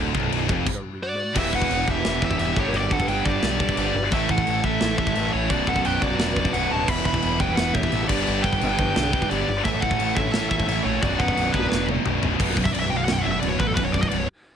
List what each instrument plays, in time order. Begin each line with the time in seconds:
Already playing: picked electric bass D1, distorted electric guitar D2, string section D3 F#3 B3 E4
0.14 picked electric bass B0, distorted electric guitar B1, kick
0.32 crash
0.48 picked electric bass F1, distorted electric guitar F2, kick
0.66 kick, crash
1.03 lead electric guitar F#4 D5
1.34 picked electric bass E1, distorted electric guitar E2 B2 E3, string section E3 G3 B3 G4, lead electric guitar G4, kick, crash, china
1.39 lead electric guitar E5
1.53 picked electric bass E1, lead electric guitar B4 F#5, kick
1.62 kick
1.71 picked electric bass E1, china
1.86 picked electric bass E1, distorted electric guitar E2 B2 E3, lead electric guitar G4, kick
1.91 lead electric guitar E5
2.05 picked electric bass E1, snare, china
2.22 picked electric bass E1, lead electric guitar G4 E5, kick
2.31 kick
2.38 picked electric bass E1, distorted electric guitar E2 B2 E3, china
2.55 picked electric bass G1, distorted electric guitar G2 D3 G3, string section D3 B3, lead electric guitar G4, kick
2.60 lead electric guitar C#5
2.73 picked electric bass G1, lead electric guitar G4 D5, china
2.91 picked electric bass G1, lead electric guitar A4 F#5, kick
3.00 kick
3.07 picked electric bass G1, distorted electric guitar G2 D3 G3, lead electric guitar B4 G5, china
3.25 picked electric bass G1, lead electric guitar G4 D5, kick
3.42 picked electric bass B1, snare, china
3.59 distorted electric guitar G2 D3 G3, kick
3.69 kick
3.76 picked electric bass G1, distorted electric guitar G2 D3 G3, lead electric guitar G4 D5, china
3.95 picked electric bass G1
4.11 picked electric bass A1, distorted electric guitar A2 E3 A3, string section E3 A3 C#4 A4, lead electric guitar A4 E5, kick, china
4.29 picked electric bass A1, lead electric guitar A4 F#5, kick
4.38 kick
4.47 picked electric bass A1, china
4.62 picked electric bass A1, distorted electric guitar A2 E3 A3, lead electric guitar E5, kick
4.67 lead electric guitar A4
4.81 picked electric bass A1, snare, china
4.98 picked electric bass A1, lead electric guitar A4 E5, kick
5.07 kick
5.15 picked electric bass A1, distorted electric guitar A2 E3 A3, china
5.32 picked electric bass A1, distorted electric guitar A2 E3 A3, lead electric guitar C#5
5.36 lead electric guitar E4
5.49 picked electric bass B0, distorted electric guitar B1 F#2 B2, string section F#3 B3 D4 B4, lead electric guitar F#4 D5, kick, china
5.67 picked electric bass B0, lead electric guitar A4 F#5, kick
5.76 kick
5.85 picked electric bass B0, lead electric guitar B4 G5, china
6.01 picked electric bass B0, distorted electric guitar B1 F#2 B2, lead electric guitar F#4 D5, kick
6.19 picked electric bass E1, snare, china
6.36 kick
6.45 kick
6.53 picked electric bass B0, distorted electric guitar B1 F#2 B2, lead electric guitar B4 F#5, china
6.70 picked electric bass D1, distorted electric guitar B1 F#2 B2, lead electric guitar C#5 A5
6.87 picked electric bass E1, distorted electric guitar E2 B2 E3, string section G3 B3 E4, lead electric guitar E5 B5, kick, china, crash
7.05 picked electric bass E1, lead electric guitar E5 B5, kick
7.14 kick
7.22 picked electric bass E1, china
7.39 picked electric bass E1, distorted electric guitar E2 B2 E3, lead electric guitar B4 G5, kick
7.56 picked electric bass E1, lead electric guitar B4 F#5, snare, china
7.74 picked electric bass E1, lead electric guitar G4 E5, kick
7.83 kick
7.91 picked electric bass A1, distorted electric guitar E2 B2 E3, china
8.08 picked electric bass G1, distorted electric guitar G2 D3 G3, string section G3 B3 D4, lead electric guitar G4 D5, kick, crash
8.24 picked electric bass G1, lead electric guitar D5, china
8.28 lead electric guitar G4
8.42 picked electric bass G1, lead electric guitar B4 G5, kick
8.53 kick
8.59 picked electric bass G1, distorted electric guitar G2 D3 G3, china
8.79 picked electric bass G1, kick
8.96 picked electric bass B1, snare, china
9.12 distorted electric guitar G2 D3 G3, kick
9.22 kick
9.30 picked electric bass G1, distorted electric guitar G2 D3 G3, lead electric guitar G4 D5, china
9.48 picked electric bass G1
9.63 picked electric bass A1, distorted electric guitar A2 E3, string section A3 C#4 E4 C#5, lead electric guitar A4 E5, kick, china
9.67 distorted electric guitar A3
9.81 picked electric bass A1, lead electric guitar A4 F#5, kick
9.91 kick
9.99 picked electric bass A1, china
10.15 picked electric bass A1, distorted electric guitar A2 E3 A3, lead electric guitar A4 E5, kick
10.34 picked electric bass A1, snare, china
10.50 picked electric bass A1, lead electric guitar A4 E5, kick
10.60 kick
10.67 picked electric bass A1, distorted electric guitar A2 E3 A3, china
10.84 picked electric bass A#1, distorted electric guitar A2 E3 A3, lead electric guitar E4 C#5
11.02 picked electric bass B0, distorted electric guitar B1 F#2 B2, string section B3 D4 F#4 D5, lead electric guitar F#4 D5, kick, china
11.19 picked electric bass B0, lead electric guitar B4 F#5, kick
11.28 kick
11.37 picked electric bass B0, china
11.52 picked electric bass B0, distorted electric guitar B1 F#2 B2, lead electric guitar D4 B4, kick
11.72 picked electric bass E1, snare
11.89 high tom
12.04 picked electric bass B0, distorted electric guitar B1 F#2 B2, mid tom
12.21 picked electric bass B0, distorted electric guitar B1 F#2 B2, floor tom
12.39 picked electric bass B0, distorted electric guitar B1 F#2 B2, string section D3 B3 F#4 B4, kick, crash
12.56 distorted electric guitar B1 F#2, kick
12.64 lead electric guitar E5, kick
12.73 picked electric bass B0, distorted electric guitar B1 F#2, lead electric guitar D5, crash
12.80 lead electric guitar E5
12.90 picked electric bass B0, distorted electric guitar B1 F#2, lead electric guitar G5
12.97 lead electric guitar F5
13.05 picked electric bass B0, distorted electric guitar B1 F#2, lead electric guitar F#5, snare, crash
13.13 lead electric guitar G5
13.18 lead electric guitar E5 F#5
13.25 picked electric bass F#1, distorted electric guitar B1 F#2
13.32 lead electric guitar E5
13.40 picked electric bass D1, distorted electric guitar B1 F#2, lead electric guitar D5, crash
13.49 lead electric guitar C#5
13.59 picked electric bass A1, distorted electric guitar B1 F#2, lead electric guitar B4, kick
13.67 lead electric guitar A4
13.75 picked electric bass B0, distorted electric guitar B1 F#2 B2, lead electric guitar B4, kick, crash
13.84 lead electric guitar C#5
13.92 distorted electric guitar B1 F#2, lead electric guitar D5, kick
14.01 lead electric guitar D#5, kick
14.09 picked electric bass B0, distorted electric guitar B1 F#2, lead electric guitar D5, crash
14.18 lead electric guitar C#5